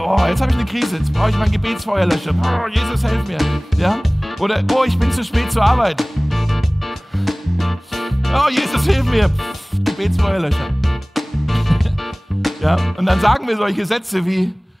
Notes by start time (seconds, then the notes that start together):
0.04 muted clean electric guitar stroke
0.17 A#3 F4 A4 D5, muted fingered electric bass stroke, kick, closed hi-hat
0.36 C2, muted clean electric guitar stroke
0.49 A#3 F4 A4 D5, kick, closed hi-hat
0.67 muted clean electric guitar stroke, closed hi-hat
0.82 muted clean electric guitar stroke, snare, clap, closed hi-hat
1.00 D2, muted clean electric guitar stroke
1.14 A1 A#3 F4 A4 D5, open hi-hat
1.32 G#1 A#3 F4 A4 D5, closed hi-hat
1.47 G1, muted clean electric guitar stroke, kick, closed hi-hat
1.65 A#3 F4 A4 D5
1.79 muted clean electric guitar stroke, muted fingered electric bass stroke, closed hi-hat
1.97 G2, muted clean electric guitar stroke
2.11 muted clean electric guitar stroke, muted fingered electric bass stroke, snare, clap, closed hi-hat
2.30 F2
2.43 A#3 F4 A4 D5, closed hi-hat
2.61 muted clean electric guitar stroke
2.76 A#3 F4 A4 D5, muted fingered electric bass stroke, kick, closed hi-hat
2.94 C2
3.08 A#3 F4 A4 D5, closed hi-hat
3.26 muted clean electric guitar stroke, closed hi-hat
3.39 D2 A#3 F4 A4 D5, snare, clap, closed hi-hat
3.72 G2, muted clean electric guitar stroke, kick, open hi-hat
3.90 A#3 F4 A4 D5, closed hi-hat
4.04 G1, muted clean electric guitar stroke, kick, closed hi-hat
4.22 A#3 F4 A4 D5
4.36 muted clean electric guitar stroke, muted fingered electric bass stroke, closed hi-hat
4.54 G2, muted clean electric guitar stroke
4.68 muted clean electric guitar stroke, muted fingered electric bass stroke, snare, clap, closed hi-hat
4.88 F2
5.01 A#3 F4 A4 D5, kick, closed hi-hat
5.19 muted clean electric guitar stroke
5.33 A#3 F4 A4 D5, muted fingered electric bass stroke, kick, closed hi-hat
5.52 C2
5.66 A#3 F4 A4 D5, kick, closed hi-hat
5.84 muted clean electric guitar stroke, closed hi-hat
5.98 muted clean electric guitar stroke, snare, clap, closed hi-hat
6.16 D2, muted clean electric guitar stroke
6.31 A1 A#3 F4 A4 D5, open hi-hat
6.49 G#1 A#3 F4 A4 D5, closed hi-hat
6.63 G1, muted clean electric guitar stroke, kick, closed hi-hat
6.82 A#3 F4 A4 D5
6.95 muted clean electric guitar stroke, muted fingered electric bass stroke, closed hi-hat
7.14 G2, muted clean electric guitar stroke
7.27 muted fingered electric bass stroke, muted clean electric guitar stroke, snare, clap, closed hi-hat
7.46 F2
7.60 A#3 F4 A4 D5, closed hi-hat
7.77 muted clean electric guitar stroke
7.92 A#3 F4 A4 D5, muted fingered electric bass stroke, closed hi-hat
8.10 C2, muted clean electric guitar stroke
8.24 A#3 F4 A4 D5, closed hi-hat
8.42 muted clean electric guitar stroke, closed hi-hat
8.56 A#3 F4 A4 D5, snare, clap, closed hi-hat
8.76 D2
8.89 A1, muted clean electric guitar stroke, kick, open hi-hat
9.07 G#1 A#3 F4 A4 D5, closed hi-hat
9.21 G1, muted clean electric guitar stroke, kick, closed hi-hat
9.39 A#3 F4 A4 D5
9.53 muted clean electric guitar stroke, muted fingered electric bass stroke, closed hi-hat
9.72 G2, muted clean electric guitar stroke
9.86 muted clean electric guitar stroke, muted fingered electric bass stroke, snare, clap, closed hi-hat
10.05 F2
10.19 A#3 F4 A4 D5, kick, closed hi-hat
10.37 muted clean electric guitar stroke
10.51 A#3 F4 A4 D5, muted fingered electric bass stroke, kick, closed hi-hat
10.69 C2, muted clean electric guitar stroke
10.83 A#3 F4 A4 D5, kick, closed hi-hat
11.02 muted clean electric guitar stroke, closed hi-hat
11.16 muted clean electric guitar stroke, snare, clap, closed hi-hat
11.34 D2, muted clean electric guitar stroke
11.48 A1 A#3 F4 A4 D5, open hi-hat
11.66 G#1 A#3 F4 A4 D5, closed hi-hat
11.80 G1, muted clean electric guitar stroke, kick, closed hi-hat
11.98 A#3 F4 A4 D5
12.12 muted clean electric guitar stroke, muted fingered electric bass stroke, closed hi-hat
12.30 G2, muted clean electric guitar stroke
12.45 muted clean electric guitar stroke, muted fingered electric bass stroke, snare, clap, closed hi-hat
12.63 F2
12.77 A#3 F4 A4 D5, closed hi-hat
12.95 muted clean electric guitar stroke
13.09 A#3 F4 A4 D5, kick, closed hi-hat
13.27 C2